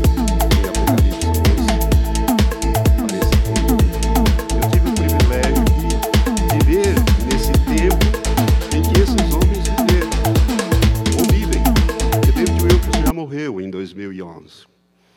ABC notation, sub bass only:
X:1
M:4/4
L:1/16
Q:"Swing 16ths" 1/4=128
K:C
V:1 name="Sub bass" clef=bass
A,,,4 z2 A,,, A,, z2 E,,2 z C,, A,,,2- | A,,,2 z4 A,,, A,, z3 E,,, z A,, A,,, z | A,,,4 z2 A,,, A,, z2 E,,2 z C,, A,,,2- | A,,,2 z4 A,,, A,, z2 E,, z C,, z E,,, A,,, |
A,,,4 z2 A,,, A,, z2 E,,2 z C,, A,,,2- | A,,,2 z4 A,,, A,, z3 A,,2 z E,, z | A,,,4 z2 A,,, A,, z2 E,,2 z C,, A,,,2 |]